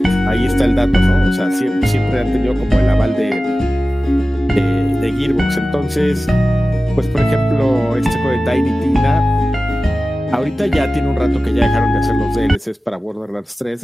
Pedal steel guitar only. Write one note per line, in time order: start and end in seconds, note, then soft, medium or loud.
0.05 0.93 F#5 loud
0.94 1.79 F#5 loud
1.83 2.68 F5 medium
2.72 3.31 D#5 medium
3.32 4.46 F5 medium
4.50 5.39 F5 medium
5.39 6.28 F#5 medium
6.29 6.91 D#5 medium
7.17 8.02 E5 medium
8.06 8.95 A5 medium
8.96 9.56 G#5 medium
9.54 9.85 F5 medium
9.84 10.46 D#5 medium
10.73 11.64 F5 medium
11.62 12.49 G#5 medium
12.50 12.55 F#5 medium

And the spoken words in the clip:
ahí está el dato, ¿no? O sea, siempre, siempre han tenido como el aval de, de, de, Gearbox. Entonces, pues por ejemplo, este juego de Tiny Tina, Ahorita ya tiene un rato que ya dejaron de hacer los DLCs para Borderlands 3,